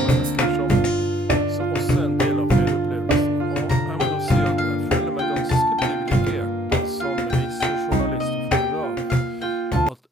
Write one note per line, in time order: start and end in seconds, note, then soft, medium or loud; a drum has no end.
0.00 1.29 D3 medium
0.00 0.70 A#3 medium
0.00 0.39 C4 medium
0.00 0.39 F4 medium
0.00 0.36 A#5 medium
0.09 0.70 D2 medium
0.09 0.66 D4 medium
0.09 cajon bass loud
0.09 shaker soft
0.24 cajon slap soft
0.24 shaker medium
0.39 0.66 F4 medium
0.39 0.68 F4 medium
0.39 cajon slap loud
0.70 0.78 G1 medium
0.70 2.50 G2 medium
0.70 0.85 D4 medium
0.70 1.29 F4 medium
0.70 cajon bass medium
0.84 1.60 F4 medium
0.84 cajon slap medium
1.00 cajon slap soft
1.30 1.89 D3 medium
1.30 1.59 D4 medium
1.30 1.60 D4 medium
1.30 cajon bass medium
1.30 cajon slap medium
1.60 1.91 D4 medium
1.60 2.19 F4 medium
1.60 cajon slap soft
1.75 cajon slap medium
1.89 3.08 D3 medium
1.89 3.10 D4 medium
1.89 cajon bass medium
2.19 2.49 G4 medium
2.19 cajon slap medium
2.50 2.59 G1 loud
2.50 4.28 G2 medium
2.50 3.09 F4 medium
2.50 3.40 F4 medium
2.50 cajon bass medium
2.67 cajon slap medium
2.81 cajon slap soft
2.97 cajon slap soft
3.09 3.68 D3 medium
3.09 3.39 D4 medium
3.09 cajon bass medium
3.09 cajon slap medium
3.40 3.69 D4 medium
3.40 3.99 F4 medium
3.40 cajon slap soft
3.56 cajon slap medium
3.69 4.29 D3 medium
3.69 4.27 D4 medium
3.69 4.00 A#5 medium
3.69 cajon bass medium
4.00 4.30 G4 medium
4.00 4.28 G5 medium
4.00 cajon slap medium
4.28 4.39 G1 medium
4.28 4.89 G2 medium
4.28 7.92 D3 medium
4.28 4.60 A#3 medium
4.28 6.08 D4 medium
4.28 4.89 F4 medium
4.28 4.57 F5 medium
4.28 cajon bass medium
4.32 6.09 F4 medium
4.46 cajon slap medium
4.58 6.41 A#3 medium
4.58 5.19 F5 medium
4.89 5.21 G4 medium
4.89 muted steel-string acoustic guitar stroke medium
4.89 cajon bass medium
4.89 cajon slap medium
5.19 5.80 F4 medium
5.19 5.48 G5 medium
5.36 cajon slap medium
5.49 5.78 A5 medium
5.49 muted steel-string acoustic guitar stroke medium
5.49 cajon bass medium
5.78 6.10 F4 medium
5.78 6.07 G5 medium
5.78 cajon slap medium
6.08 6.70 G2 medium
6.08 6.71 F4 medium
6.08 6.99 F5 medium
6.08 cajon bass medium
6.12 6.20 G1 medium
6.26 cajon slap medium
6.41 7.89 A#3 medium
6.71 7.01 G4 medium
6.71 muted steel-string acoustic guitar stroke medium
6.71 cajon bass medium
6.71 cajon slap medium
7.00 7.60 F4 medium
7.00 7.29 F5 medium
7.18 cajon slap medium
7.30 7.59 G5 medium
7.30 muted steel-string acoustic guitar stroke medium
7.30 cajon bass medium
7.60 7.92 F4 medium
7.60 8.18 G5 medium
7.60 cajon slap medium
7.91 8.00 C2 medium
7.91 8.50 C3 medium
7.91 8.51 D#4 medium
7.91 cajon bass medium
8.20 9.69 A#3 medium
8.20 8.53 D#5 medium
8.51 8.82 G4 medium
8.51 9.08 G5 medium
8.51 muted steel-string acoustic guitar stroke medium
8.51 cajon bass medium
8.51 cajon slap medium
8.83 9.41 F4 medium
8.97 cajon slap medium
9.10 9.41 F5 medium
9.10 muted steel-string acoustic guitar stroke medium
9.10 cajon bass medium
9.42 9.71 F4 medium
9.42 9.72 G5 medium
9.71 9.89 D2 medium
9.71 9.82 D2 medium
9.71 9.89 F4 medium
9.71 9.89 A5 medium
9.71 cajon bass medium
9.71 cajon slap soft